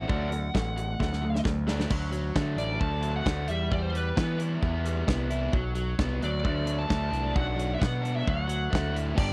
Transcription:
Already playing: lead electric guitar F#5
0.07 picked electric bass D2, overdriven electric guitar F#3 A3 D4, kick
0.30 overdriven electric guitar F#3 A3, closed hi-hat
0.54 picked electric bass A1, overdriven electric guitar F#3 A3, kick, snare
0.76 overdriven electric guitar F#3 A3, closed hi-hat
1.00 picked electric bass D2, overdriven electric guitar F#3 A3, kick, snare
1.13 snare
1.22 overdriven electric guitar F#3 A3
1.35 snare
1.44 picked electric bass D2, overdriven electric guitar F#3 A3, kick, snare
1.67 overdriven electric guitar F#3 A3 D4, snare
1.80 snare
1.90 picked electric bass D2, overdriven electric guitar F#3, kick, crash
2.12 overdriven electric guitar F#3, closed hi-hat
2.35 picked electric bass D3, overdriven electric guitar A3, kick, snare
2.56 picked electric bass A1, overdriven electric guitar D4, lead electric guitar D5, closed hi-hat
2.80 picked electric bass D2, overdriven electric guitar A3, lead electric guitar A5, kick
3.02 overdriven electric guitar F#3, closed hi-hat
3.16 lead electric guitar F#5
3.25 picked electric bass D2, overdriven electric guitar A3, kick, snare
3.48 picked electric bass E2, overdriven electric guitar G3, lead electric guitar E5, closed hi-hat
3.71 picked electric bass E2, overdriven electric guitar G3, lead electric guitar D5, kick
3.82 lead electric guitar C5
3.93 overdriven electric guitar G3, closed hi-hat
3.97 lead electric guitar B4
4.16 picked electric bass E3, overdriven electric guitar B3, kick, snare
4.38 overdriven electric guitar E4, closed hi-hat
4.62 picked electric bass E2, overdriven electric guitar B3, kick
4.85 overdriven electric guitar G3, closed hi-hat
5.07 picked electric bass C2, overdriven electric guitar B3, kick, snare
5.30 overdriven electric guitar E4, closed hi-hat
5.52 picked electric bass B1, overdriven electric guitar F#3, kick
5.75 overdriven electric guitar F#3, closed hi-hat
5.99 picked electric bass C2, overdriven electric guitar B3, kick, snare
6.22 picked electric bass D2, overdriven electric guitar F#3, lead electric guitar D5, closed hi-hat
6.43 picked electric bass D2, overdriven electric guitar A3, kick
6.65 overdriven electric guitar F#3, closed hi-hat
6.79 lead electric guitar A5
6.88 picked electric bass D2, overdriven electric guitar A3, kick, snare
7.10 picked electric bass C2, overdriven electric guitar D4, closed hi-hat
7.34 picked electric bass B1, overdriven electric guitar F#3, lead electric guitar F#5, kick
7.56 overdriven electric guitar F#3, closed hi-hat
7.75 lead electric guitar E5
7.79 picked electric bass B2, overdriven electric guitar B3, lead electric guitar F#5, kick, snare
8.02 overdriven electric guitar D4, closed hi-hat
8.16 lead electric guitar E5
8.25 picked electric bass D2, overdriven electric guitar F#3, lead electric guitar F#5, kick
8.48 overdriven electric guitar F#3, closed hi-hat
8.71 picked electric bass D2, overdriven electric guitar A3, kick
8.75 snare
8.94 overdriven electric guitar E4, closed hi-hat
9.15 picked electric bass G1, overdriven electric guitar B3 D4 G4, lead electric guitar D5, kick, crash

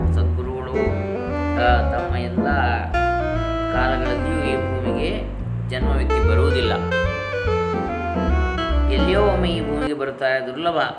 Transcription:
0.03 upright bass E2
0.44 upright bass D2
0.73 grand piano G3 B3 D4 E4 F#4, tenor saxophone A3
0.86 upright bass F#2, tenor saxophone G3
1.15 tenor saxophone B3
1.27 upright bass E2, tenor saxophone D4
1.58 tenor saxophone C4
1.67 upright bass D2, tenor saxophone C#4
1.95 tenor saxophone F3, muted upright bass stroke
2.09 upright bass F2
2.37 grand piano G#3 B3 D4 E4 F4
2.50 upright bass E2
2.92 upright bass B1, tenor saxophone F4
3.21 tenor saxophone D#4
3.33 upright bass A1, tenor saxophone E4
3.73 upright bass G1
4.05 tenor saxophone D4
4.15 upright bass E1, tenor saxophone C4
4.44 grand piano A3 B3 C4 E4 G4
4.57 upright bass F#1
4.84 grand piano G3 A#3 D4 F4 C5
4.98 upright bass G1
5.39 upright bass A#1
5.81 upright bass C2, grand piano G3 A#3 D4 E4 A4
6.10 tenor saxophone A4
6.22 upright bass E2, tenor saxophone A#4
6.50 tenor saxophone B4
6.62 upright bass F2, tenor saxophone A4
6.91 tenor saxophone C5
7.04 upright bass G2, tenor saxophone D5
7.33 tenor saxophone B4
7.44 upright bass F2, tenor saxophone A4
7.73 grand piano G3 C4 D4 F4 A4, tenor saxophone G4
7.86 upright bass E2, tenor saxophone F4
8.15 grand piano F#3 B3 C4 E4 A4, tenor saxophone E4
8.27 upright bass D2, tenor saxophone F#4
8.41 upright bass C2
8.55 upright bass A1, tenor saxophone E4
8.69 upright bass C2, tenor saxophone D4
8.96 grand piano F#3 B3 C4 E4 A4, tenor saxophone C#4
9.10 upright bass B1
9.14 tenor saxophone C4
9.40 tenor saxophone E3
9.51 upright bass A1, tenor saxophone A3
9.81 tenor saxophone C4

